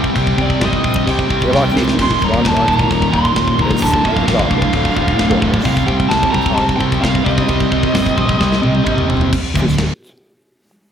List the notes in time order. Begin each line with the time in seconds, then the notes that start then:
Already playing: C3 G3 C4 G5
0.04 kick
0.14 C2 C3 G3 C4, kick, crash
0.27 kick
0.38 C2 C3 G3 C4, kick
0.42 D5
0.50 kick
0.60 G1 C3 G3 C4, kick, snare, crash
0.65 D#5
0.73 kick
0.84 A#1 C3 G3 C4, kick
0.96 kick
1.06 C2 C3 G3 C4 G5, kick, crash
1.19 kick
1.29 C2 C3 G3 C4, kick
1.42 kick
1.50 C2 C3 G3 C4, kick
1.55 snare
1.73 C2 C3 G3 C4, snare
1.88 snare
1.96 D#1 D#2 A#2 D#3, kick, crash
2.02 C6
2.11 kick
2.20 D#1 D#2 A#2 D#3, kick
2.25 A#5
2.34 kick
2.42 D#1 D#2 A#2 D#3, kick, snare, crash
2.47 A5
2.57 kick
2.66 D#1 D#2 A#2 D#3, kick
2.70 A#5
2.79 kick
2.88 D#1 D#2 A#2 D#3, kick, crash
3.02 kick
3.11 D#1 D#2 A#2 D#3 C6, kick
3.25 kick
3.33 D#1 D#2 A#2 D#3, kick, snare, crash
3.48 kick
3.57 C2 D#2 A#2 D#3, kick
3.62 A#5
3.71 kick
3.81 D1 D2 A2 D3 A5, kick, crash
3.94 kick
4.04 D1 D2 A2 D3 F5, kick
4.17 kick
4.27 A1 D2 A2 D3, kick, snare, crash
4.39 kick
4.49 C2 D2 A2 D3, kick
4.62 kick
4.73 D1 D2 A2 D3, kick, crash
4.85 kick
4.96 D1 D2 A2 D3, kick
5.08 kick
5.18 D1 D2 A2 D3, kick, snare, crash
5.31 kick
5.41 D1 D2 A2 D3, kick
5.54 kick
5.64 C2 C3 G3 C4 F5, kick, crash
5.77 kick
5.86 C2 C3 G3 C4 G5, kick
6.00 kick
6.09 C2 C3 G3 C4 A5, kick, snare, crash
6.23 kick
6.31 C2 C3 G3 C4 A#5, kick
6.46 kick
6.54 C2 C3 G3 C4 A5, kick, crash
6.69 kick
6.76 C3 G3 C4 G5
6.80 C2, kick
6.92 kick
7.00 C2 C3 G3 C4 F5, kick
7.04 snare, crash
7.15 kick
7.24 C2 C3 G3 C4 D#5, kick
7.38 kick
7.48 C2 C3 G3 C4, kick, crash
7.60 kick
7.71 C2 C3 G3 C4, kick
7.83 kick
7.93 G1 C3 G3 C4, kick, snare, crash
8.06 kick
8.17 A#1 C3 G3 C4, kick
8.29 kick
8.38 C2 C3 G3 C4, kick, snare
8.52 snare
8.62 C2 C3 G3 C4, high tom
8.75 high tom
8.83 C2 C3 G3 C4, kick, mid tom
8.98 mid tom
9.07 D#1 C3 G3 C4, floor tom
9.21 floor tom
9.32 kick, crash
9.54 D1 D2, kick, crash
9.66 D1 D2
9.78 snare, crash